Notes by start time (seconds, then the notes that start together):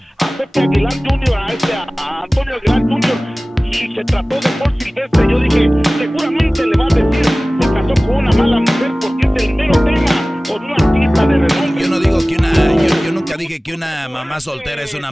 0.20 snare, closed hi-hat
0.54 D3 F#3 C#4, closed hi-hat
0.75 kick
0.91 closed hi-hat
1.09 kick
1.26 kick, closed hi-hat
1.48 snare
1.60 snare, closed hi-hat
1.98 closed hi-hat
2.32 kick, closed hi-hat
2.67 A#2 A3 D4, kick, closed hi-hat
3.02 snare, closed hi-hat
3.37 closed hi-hat
3.57 kick
3.73 closed hi-hat
4.08 kick, closed hi-hat
4.31 snare
4.42 snare, closed hi-hat
4.65 kick
4.80 closed hi-hat
5.13 C2 E3 A3 B3 D4, kick, closed hi-hat
5.18 G4
5.47 E3 A3 D4, closed hi-hat
5.52 D4 A4
5.84 finger snap, snare, closed hi-hat
6.19 E4, closed hi-hat
6.40 D2, kick
6.52 F4, closed hi-hat
6.58 E4
6.74 kick
6.89 B1 E3 A3 D4, kick, closed hi-hat
6.94 G4
7.01 A4
7.12 snare
7.24 finger snap, snare, closed hi-hat
7.28 C4
7.59 G#1 F3 A#3 D#4, closed hi-hat
7.64 A#3 G4
7.96 G#3, kick, closed hi-hat
8.27 F3 A#3 D#4
8.32 G1 A#3 G#4, kick, closed hi-hat
8.39 A#4
8.67 C4, finger snap, snare, closed hi-hat
9.01 closed hi-hat
9.23 G#1, kick
9.39 closed hi-hat
9.69 F3 A#3 D#4
9.74 A#1 A#4, kick, closed hi-hat
9.96 snare
10.07 finger snap, snare, closed hi-hat
10.45 closed hi-hat
10.77 D2 E3 A3 D4, kick, closed hi-hat
10.82 A3 F#4
11.14 D3 E3 A3, closed hi-hat
11.18 C#4 A4
11.49 finger snap, snare, closed hi-hat
11.84 E4, closed hi-hat
12.04 E2, kick
12.20 closed hi-hat
12.39 kick
12.52 E3 A3 D4 F#4, closed hi-hat
12.56 C#2 E4 F#4, kick
12.77 snare
12.88 finger snap, snare, closed hi-hat
13.22 C#4
13.27 D4, closed hi-hat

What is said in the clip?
a Pepe Aguilar Jr., a este a Antonio Aguilar Jr. Y se trató de Ford Silvestre. Yo dije, seguramente le va a decir, se casó con una mala mujer porque es el mero tema con un artista de Yo, renombre. yo no digo que una, yo, yo nunca dije que una mamá soltera es una